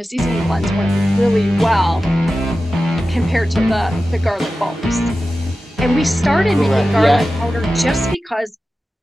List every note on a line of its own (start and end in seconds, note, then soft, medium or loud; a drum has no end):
0.19 0.39 E1 medium
0.19 0.40 E2 loud
0.19 0.41 E3 loud
0.19 kick loud
0.19 open hi-hat medium
0.40 0.61 E1 medium
0.40 0.62 E2 medium
0.63 1.55 G1 medium
0.63 1.58 G2 medium
0.63 1.58 G3 medium
0.63 kick loud
0.89 open hi-hat medium
1.58 2.00 E1 medium
1.58 1.95 E2 medium
1.58 snare loud
1.58 open hi-hat medium
2.03 2.27 E1 medium
2.03 2.28 E2 medium
2.03 2.28 E3 loud
2.03 kick loud
2.28 2.49 C2 medium
2.28 2.50 C3 loud
2.28 2.50 C4 medium
2.28 kick loud
2.28 open hi-hat medium
2.50 2.71 E1 medium
2.50 2.72 E2 medium
2.73 2.96 E1 medium
2.73 2.98 E2 loud
2.73 2.98 E3 loud
2.98 3.19 E1 medium
2.98 3.21 E2 medium
2.98 kick medium
2.98 open hi-hat medium
3.20 3.53 E1 medium
3.20 3.51 E2 medium
3.55 3.67 A1 medium
3.55 3.68 A2 medium
3.55 3.68 A3 loud
3.55 kick loud
3.68 3.89 E1 medium
3.68 3.90 E2 medium
3.68 open hi-hat medium
3.89 4.23 E1 medium
3.89 4.21 E2 medium
4.39 snare loud
4.39 open hi-hat medium
4.83 5.07 A#1 loud
4.83 5.08 A#2 medium
4.83 5.08 A#3 loud
4.83 kick medium
4.98 snare soft
5.07 5.50 E1 medium
5.07 5.44 E2 medium
5.07 open hi-hat medium
5.79 6.00 E1 medium
5.79 6.00 E2 loud
5.79 6.00 E3 loud
5.79 kick loud
5.79 crash medium
6.00 6.22 E1 medium
6.00 6.23 E2 medium
6.23 7.14 G1 loud
6.23 7.18 G2 medium
6.23 7.18 G3 loud
6.23 kick loud
6.49 open hi-hat medium
7.18 7.60 E1 medium
7.18 7.55 E2 medium
7.18 snare loud
7.18 open hi-hat medium
7.64 7.87 E1 loud
7.64 7.88 E2 medium
7.64 7.88 E3 medium
7.64 kick loud
7.78 snare soft
7.89 8.10 C2 medium
7.89 8.10 C3 medium
7.89 8.10 C4 loud
7.89 kick loud
7.89 open hi-hat medium
8.10 8.14 E1 medium
8.10 8.14 E2 medium